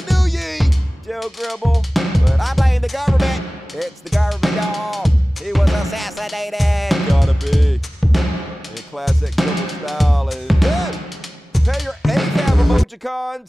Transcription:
0.10 kick loud
0.10 closed hi-hat medium
0.41 closed hi-hat soft
0.60 kick loud
0.60 snare soft
0.72 closed hi-hat medium
1.22 closed hi-hat medium
1.34 closed hi-hat soft
1.37 closed hi-hat soft
1.40 closed hi-hat soft
1.44 closed hi-hat soft
1.50 closed hi-hat medium
1.65 kick medium
1.74 closed hi-hat soft
1.84 closed hi-hat soft
1.96 snare loud
1.96 closed hi-hat medium
2.15 kick loud
2.15 closed hi-hat medium
2.27 kick medium
2.27 closed hi-hat medium
2.46 closed hi-hat medium
2.58 kick loud
2.58 closed hi-hat medium
2.89 closed hi-hat soft
2.89 shaker medium
3.08 kick loud
3.08 snare medium
3.20 snare loud
3.20 closed hi-hat medium
3.70 closed hi-hat soft
3.81 closed hi-hat medium
4.07 closed hi-hat soft
4.12 kick medium
4.12 shaker medium
4.31 closed hi-hat soft
4.43 snare loud
4.43 closed hi-hat medium
4.62 closed hi-hat medium
4.74 closed hi-hat soft
4.93 closed hi-hat medium
5.05 kick loud
5.05 closed hi-hat medium
5.36 closed hi-hat soft
5.36 shaker medium
5.55 kick loud
5.55 snare medium
5.67 snare loud
5.67 closed hi-hat medium
6.17 closed hi-hat soft
6.29 closed hi-hat medium
6.60 kick medium
6.60 closed hi-hat soft
6.60 shaker medium
6.91 snare loud
6.91 closed hi-hat medium
7.10 kick loud
7.10 closed hi-hat medium
7.22 kick medium
7.22 closed hi-hat soft
7.41 closed hi-hat medium
7.47 closed hi-hat soft
7.53 kick loud
7.53 closed hi-hat medium
7.62 closed hi-hat soft
7.84 closed hi-hat soft
7.84 shaker medium
8.03 kick loud
8.14 snare loud
8.14 closed hi-hat medium
8.64 closed hi-hat medium
8.77 closed hi-hat medium
9.07 kick medium
9.07 closed hi-hat soft
9.07 shaker medium
9.26 closed hi-hat soft
9.32 closed hi-hat soft
9.38 snare loud
9.38 closed hi-hat medium
9.48 closed hi-hat soft
9.57 closed hi-hat medium
9.69 closed hi-hat medium
9.88 closed hi-hat medium
10.00 kick loud
10.00 closed hi-hat medium
10.31 closed hi-hat soft
10.31 shaker medium
10.50 kick loud
10.50 snare medium
10.62 snare loud
10.62 closed hi-hat medium
10.93 closed hi-hat soft
11.12 closed hi-hat medium
11.24 closed hi-hat medium
11.55 kick medium
11.55 closed hi-hat soft
11.55 shaker medium
11.65 closed hi-hat soft
11.74 closed hi-hat medium
11.75 closed hi-hat soft
11.80 closed hi-hat medium
12.05 high tom medium
12.17 snare medium
12.35 snare medium
12.48 12.77 A#1 medium
12.48 kick loud
12.48 closed hi-hat medium
12.48 crash loud
12.78 12.83 D2 loud
12.78 closed hi-hat soft
12.78 shaker medium

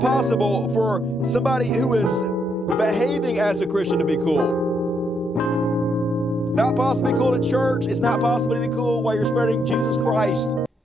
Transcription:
0.02 1.09 C3 loud
0.02 1.10 A#3 medium
0.02 1.11 E4 medium
0.06 0.12 C5 medium
0.12 1.15 C#5 loud
1.20 1.65 C3 medium
1.20 1.66 A#3 medium
1.20 1.67 E4 medium
1.20 1.67 E5 medium
1.69 2.03 C3 medium
1.69 2.04 A#3 medium
1.69 2.02 E4 medium
1.73 2.05 E5 medium
2.02 2.64 F#3 medium
2.02 2.65 E4 medium
2.02 2.65 G#4 medium
2.02 2.66 A4 medium
2.02 2.66 B4 medium
2.68 3.76 F3 medium
2.68 3.77 D#4 medium
2.68 3.77 G4 medium
2.68 3.78 G#4 medium
2.72 3.78 A#4 loud
3.87 4.32 F3 medium
3.87 4.33 D#4 medium
3.87 4.33 G4 medium
3.87 4.34 G#4 medium
3.91 4.34 A#4 medium
4.36 5.28 F3 medium
4.36 5.29 D#4 medium
4.36 5.29 G4 medium
4.36 5.29 G#4 medium
4.36 5.30 C5 medium
5.35 6.43 A#2 loud
5.35 6.44 F3 medium
5.35 6.44 C#4 medium
5.35 6.44 D#4 medium
5.35 6.45 G#4 medium
5.40 6.45 C5 loud
6.54 6.99 A#2 medium
6.54 6.99 F3 medium
6.54 7.00 C#4 medium
6.54 7.00 D#4 medium
6.54 7.01 G#4 medium
6.54 7.01 D#5 medium
7.02 7.95 A#2 medium
7.02 7.95 F3 medium
7.02 7.96 C#4 medium
7.02 7.96 D#4 medium
7.02 7.96 G#4 medium
7.02 7.12 A4 medium
7.12 8.00 A#4 medium
8.03 9.10 C3 medium
8.03 9.10 A#3 medium
8.03 9.11 D#4 medium
8.03 9.12 C5 loud
9.21 9.66 C3 medium
9.21 9.67 A#3 medium
9.21 9.67 D#4 medium
9.25 9.68 C5 medium
9.69 10.62 C3 medium
9.69 10.62 A#3 medium
9.69 10.63 D#4 medium
9.73 10.05 C5 medium
10.05 10.23 C5 soft
10.05 10.22 G5 medium
10.24 10.55 C5 soft
10.24 10.55 F5 medium
10.57 10.66 A#4 medium
10.57 10.66 D#5 medium

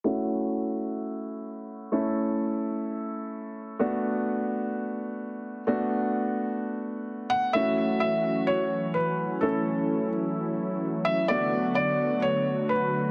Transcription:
0.04 1.88 A3 medium
0.04 1.88 C#4 medium
0.04 1.89 E4 medium
0.04 1.89 F#4 medium
1.92 3.76 A3 medium
1.92 3.76 C#4 medium
1.92 3.76 E4 medium
1.92 3.76 A4 medium
3.79 5.63 A3 medium
3.79 5.63 B3 medium
3.79 5.64 D4 medium
3.79 5.64 F#4 medium
5.67 7.51 A3 medium
5.67 7.51 B3 medium
5.67 7.51 D4 medium
5.67 7.51 F#4 medium
7.30 7.52 F#5 loud
7.53 11.26 E3 medium
7.53 13.10 F#3 medium
7.53 9.38 A3 medium
7.53 13.10 A3 medium
7.53 9.38 C#4 medium
7.53 11.26 C#4 medium
7.53 9.39 E4 medium
7.53 9.40 F#4 medium
7.53 9.39 F#4 medium
7.53 7.99 E5 loud
8.00 8.49 E5 medium
8.47 8.96 C#5 medium
8.94 9.43 B4 medium
9.41 11.26 A3 medium
9.41 11.26 C#4 medium
9.41 11.28 E4 medium
9.41 11.26 E4 medium
9.41 10.08 A4 medium
9.41 11.26 A4 medium
11.05 11.30 E5 loud
11.28 13.10 D3 medium
11.28 13.10 A3 medium
11.28 13.10 B3 medium
11.28 13.10 D4 medium
11.28 13.10 F#4 medium
11.28 11.74 D5 loud
11.75 12.20 D5 medium
12.22 12.71 C#5 medium
12.69 13.10 B4 medium

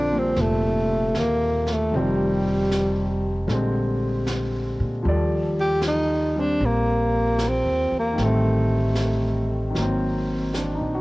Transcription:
0.00 0.34 A#1 medium
0.00 1.93 D3 soft
0.00 0.10 F3 soft
0.00 1.94 C4 soft
0.00 0.20 D4 medium
0.00 1.94 A4 soft
0.10 1.94 A#2 soft
0.10 1.93 F3 soft
0.10 1.91 G3 soft
0.19 0.42 C4 medium
0.36 1.11 F1 medium
0.36 brush sweep soft
0.36 snare soft
0.41 1.17 A3 medium
1.15 1.90 D#2 medium
1.15 snare soft
1.15 hi-hat pedal soft
1.19 1.74 A#3 medium
1.67 snare soft
1.73 1.98 A3 medium
1.91 3.45 F1 medium
1.91 3.47 D#3 soft
1.91 3.49 F3 soft
1.91 3.46 G3 soft
1.91 brush sweep soft
1.95 3.50 G3 medium
1.95 3.49 C4 soft
2.72 snare soft
2.72 hi-hat pedal medium
3.47 4.75 A#1 medium
3.47 5.03 D3 soft
3.47 5.03 G3 soft
3.47 5.05 G#3 soft
3.47 brush sweep soft
3.47 snare soft
3.52 5.06 C4 soft
4.27 snare soft
4.27 hi-hat pedal soft
4.80 5.02 A#2 medium
5.03 6.56 D#2 medium
5.03 8.16 F3 soft
5.03 6.35 G3 soft
5.03 8.18 A4 soft
5.03 brush sweep soft
5.08 8.19 D5 soft
5.60 5.82 G4 medium
5.82 snare soft
5.82 hi-hat pedal soft
5.88 6.41 D#4 medium
6.36 8.16 G3 soft
6.36 8.19 C4 soft
6.36 6.67 D4 medium
6.61 7.61 A#1 medium
6.61 brush sweep soft
6.65 7.50 A#3 medium
7.39 snare soft
7.39 hi-hat pedal soft
7.48 7.97 C4 medium
7.65 7.89 D#2 soft
7.92 8.16 E2 medium
7.99 8.25 A#3 medium
8.13 9.69 D#3 soft
8.17 9.71 A1 medium
8.17 9.75 G3 soft
8.17 9.77 A3 soft
8.17 brush sweep soft
8.17 snare soft
8.23 9.78 A3 medium
8.23 9.78 C4 soft
8.95 snare soft
8.95 hi-hat pedal soft
9.70 11.01 D#3 soft
9.74 10.76 G#1 medium
9.74 11.01 F#3 soft
9.74 11.01 A#3 soft
9.74 brush sweep soft
9.74 snare soft
9.81 11.01 C4 soft
10.54 10.92 D4 soft
10.54 snare soft
10.54 hi-hat pedal soft
10.75 11.01 D#4 soft
10.81 11.01 A#1 soft
10.94 11.01 F#4 soft

